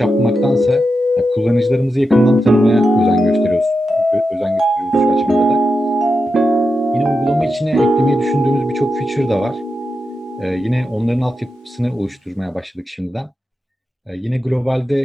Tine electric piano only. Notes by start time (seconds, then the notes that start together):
Already playing: G#3 D4 E4 F4 G#4
2.11 A3 C#4 E4 F#4 B4
2.46 A3 C#4 E4 F#4 G#4
4.93 A#3 C#4 F4 G#4 C5
5.28 A#3 C#4 F4 G#4 D#5
6.34 A#3 D#4 F4 G4 C#5
7.06 G5
7.27 F5
7.41 D#5
7.73 B3 D#4 F#4
7.78 G#4 A#4